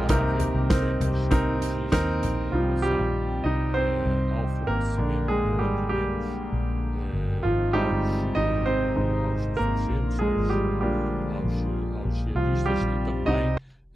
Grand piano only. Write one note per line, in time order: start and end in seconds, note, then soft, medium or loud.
0.00 0.11 G#3 medium
0.00 0.11 F4 medium
0.00 0.11 G4 medium
0.00 0.10 A#4 loud
0.10 0.97 C3 medium
0.10 0.65 C4 medium
0.10 0.65 D#4 medium
0.10 0.65 A#4 medium
0.70 1.25 C4 medium
0.70 1.26 D#4 medium
0.70 1.26 A#4 medium
1.31 1.86 C4 medium
1.31 1.87 D#4 medium
1.31 1.87 A#4 medium
1.92 2.48 C4 medium
1.92 2.48 D#4 medium
1.92 2.48 A#4 loud
2.52 2.83 F3 medium
2.52 2.83 G3 soft
2.52 2.94 C4 soft
2.52 2.95 D#4 soft
2.52 2.84 F4 medium
2.82 3.42 G3 medium
2.82 3.47 G4 medium
3.44 3.74 D#4 medium
3.44 3.76 D#5 medium
3.74 4.65 C4 medium
3.74 4.63 C5 medium
4.67 4.97 A#3 medium
4.67 5.25 A#4 medium
4.98 7.40 D3 soft
4.98 7.40 A#3 soft
4.98 7.41 D4 soft
5.28 5.59 G#3 medium
5.28 5.61 G#4 medium
5.59 5.89 G3 medium
5.59 5.88 G4 medium
5.89 7.10 G3 soft
5.89 7.09 G4 medium
7.43 7.73 F3 medium
7.43 7.75 F4 medium
7.73 8.33 G3 medium
7.73 8.63 G#3 soft
7.73 8.63 C4 soft
7.73 8.35 D#4 medium
7.73 8.38 G4 medium
8.35 8.43 D#4 medium
8.35 8.42 D#5 medium
8.66 8.95 C4 medium
8.66 9.61 C5 medium
8.96 9.24 G#3 soft
8.96 9.25 C4 soft
8.96 9.25 D#4 soft
9.57 10.16 A#3 medium
9.57 10.21 A#4 medium
10.19 10.28 G#3 medium
10.19 10.26 G#4 medium
10.50 10.80 G3 medium
10.50 10.79 G4 medium
10.81 11.70 F3 soft
10.81 12.01 G3 soft
10.81 11.70 A#3 soft
10.81 11.70 D4 soft
10.81 12.00 G4 medium
12.36 12.65 F3 medium
12.36 12.67 F4 medium
12.66 13.24 G3 medium
12.66 13.29 G4 medium
13.26 13.58 G3 soft
13.26 13.57 C4 soft
13.26 13.58 D#4 medium
13.26 13.58 D#5 medium